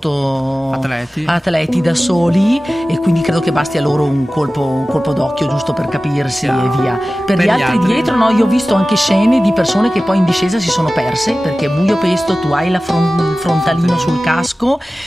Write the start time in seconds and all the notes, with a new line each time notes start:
1.68 B3
1.99 C#4
2.28 D4
2.69 E4
3.28 F#4
3.59 E4
3.88 F#4
4.28 B4
4.48 A4
4.88 C#4
5.19 D4
5.48 E4
5.88 F#4
6.49 G4
6.78 F#4
7.08 G4
7.48 B4
7.68 B3
8.08 B3
8.39 C#4
8.68 D4
9.08 E4
9.68 F#4
9.99 E4
10.28 F#4
10.68 B4
10.88 A4
11.28 C#4
11.59 D4
11.88 E4
12.28 F#4
12.89 G4
13.19 F#4
13.49 G4
13.88 B4
14.08 B3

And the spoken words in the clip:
sì. atleti. atleti. da soli e quindi credo che basti a loro un colpo, un colpo d'occhio giusto per capirsi Chiaro. e via. Per, per gli, altri, altri, dietro no, io ho visto anche scene di persone che poi in discesa si sono perse perché è buio pesto, tu hai fron- il frontalino, frontalino sul casco